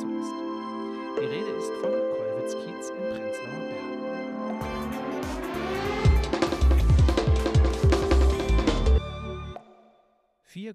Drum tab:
HH |----------------|----------------|----------------|----------------|
SD |----------------|----------------|----------------|----------------|
BD |----------------|----------------|----------------|----------------|

HH |x-x-x-x-x-x-x-x-|x-x-x-x-x-x-oxx-|
SD |---ooo-o---oo--o|-o--oooo-o-oo---|
BD |o--------oo--o--|o--o------------|